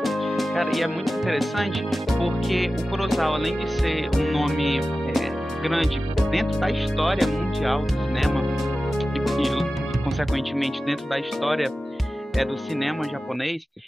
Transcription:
0.03 G#2 D#3 G#3 C4 D#4 G#4 C5, snare
0.39 snare
0.73 A#3 A#4, snare
1.05 G#3 C4 D#4 C5, snare
1.09 G#3 G#4
1.23 mid tom
1.41 snare
1.58 floor tom
1.75 floor tom
1.92 snare
2.07 A#1 A#2 F3 G#3 A#3 C#4 F4 G#4 A#4, kick, closed hi-hat
2.43 snare, closed hi-hat
2.78 closed hi-hat
3.09 G#3 C#4 F4 G#4 B4, snare, closed hi-hat
3.18 C5
3.45 closed hi-hat
3.79 C#2, kick, closed hi-hat
4.12 D#2 D#3 G3 A#3 C#4 D#4 G4 A#4, kick, closed hi-hat
4.48 A#3 C#4 G4 A#4, closed hi-hat
4.82 closed hi-hat
5.14 G3 C#4 D#4 F4 G4 A#4 C#5, snare, closed hi-hat
5.49 closed hi-hat
5.84 G1, kick, closed hi-hat
6.17 G#1 G#2 D#3 G#3 C#4 D#4 G#4 C#5, kick, closed hi-hat
6.53 closed hi-hat
6.87 closed hi-hat
7.19 G#1 G#2 D#3 G#3 A#3 C4 D#4 G#4 C5, snare, closed hi-hat
7.28 C4
7.55 closed hi-hat
7.89 C2 C4 F4 G#4 C5, kick, closed hi-hat
8.22 C#2 C#3 F3 G#3 C#4 F4 G#4 C5, kick, closed hi-hat
8.58 snare, closed hi-hat
8.75 A#3 A#4
8.92 G#3 G#4, closed hi-hat
9.25 G#3 C#4 F4 G#4 C#5 C6, snare
9.44 snare
9.60 high tom
9.77 mid tom
9.94 C2, mid tom
10.11 floor tom
10.27 C#3 A#3 D#4 F4 C#5, kick, closed hi-hat
10.63 C#4 C#5, cross-stick, closed hi-hat
10.97 A#3 D#4 F4 A#4, closed hi-hat
11.31 A#3 D#4 F4 C#5, cross-stick, closed hi-hat
11.40 D#5
11.65 A#3 A#4, closed hi-hat
12.00 G#3 G#4, kick, closed hi-hat
12.33 G#2 G#3 A#3 C4 D#4 F#4 G#4 C5, kick, closed hi-hat
12.69 cross-stick, closed hi-hat
13.03 closed hi-hat

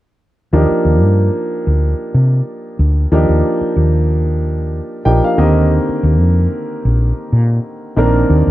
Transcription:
0.53 D#2 F3 A#3 D4 D#4 G4
0.85 D#2
1.02 G2
1.67 D2
2.14 C3
2.79 D2
3.12 D#2 F3 A#3 D4 D#4 G4
3.29 D#2
3.61 muted fretless electric bass stroke
3.76 D#2
5.05 A#1 F3 A#3 D4 D#4 G4 G5
5.24 F5
5.37 D#2 D3 D#3 A#3 C4 G4 D#5
5.89 muted fretless electric bass stroke
6.03 D#2
6.20 F2
6.85 A#1
7.33 A#2
7.96 A#1 D#3 A#3 C4 D4 A#4
8.30 D#2
8.47 D#2

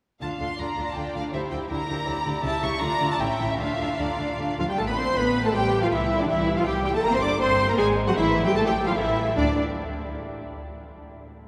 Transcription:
0.20 D2 D3 D4 F4 F5 A5
0.40 D2 D3 D4 F4 C6
0.59 D2 D3 D4 F4 D5 A#5
0.77 D2 D3 D4 F4
0.88 A5
0.96 D2 D3 D4 F4 G5
1.15 D2 D3 D4 F4 F5
1.33 D2 D3 E4 G4 C5 E5
1.51 D2 D3 E4 G4 G5
1.70 D2 D3 E4 G4 A#4 A#5
1.88 D2 D3 E4 G4
2.06 D2 D3 E4 G4 D5
2.25 D2 D3 E4 G4
2.43 C#2 C#3 E4 G4 E5 A5
2.62 C#2 C#3 E4 G4 C#6
2.81 D2 D3 D4 F4 D5 A#5
3.00 D2 D3 D4 F4
3.11 A5
3.19 A1 A2 C#4 E4 E5 G5
3.39 A1 A2 C#4 E4
3.50 E5
3.59 D2 D3 D4 F4 E5 F5
3.79 D2 D3 D4 F4
3.99 D2 D3 D4 F4 D5
4.18 D2 D3 D4 F4
4.38 D2 D3 D4 F4
4.58 D2 D3 F3 D4 F4 F5
4.68 G3 G4 G5
4.78 A1 A3 A4 A5
4.87 B3 B4 B5
4.97 C4 C5 C6
5.16 A1 B3 B4 B5
5.44 A3 A4 A5
5.53 A1 G3 G4 G5
5.82 F3 F4 F5
5.91 C2 E3 E4 E5
6.19 D3 D4 D5
6.28 C2 E3 E4 E5
6.56 F3 F4 F5
6.66 C2 G3 G4 G5
6.84 G3 G4 G5
6.94 A3 A4 A5
7.03 G1 A#3 A#4 A#5
7.12 C4 C5 C6
7.21 D4 D5 D6
7.39 G1 C4 C5 C6
7.68 A#3 A#4 A#5
7.78 G#1 G#3 G#4 G#5
8.07 F#3 F#4 F#5
8.16 A1 E3 E4 E5
8.45 G3 G4 G5
8.55 A1 A3 A4 A5
8.65 G3 G4 G5
8.86 F3 F4 F5
8.95 A1 E3 E4 E5
9.36 D2 D4 D5

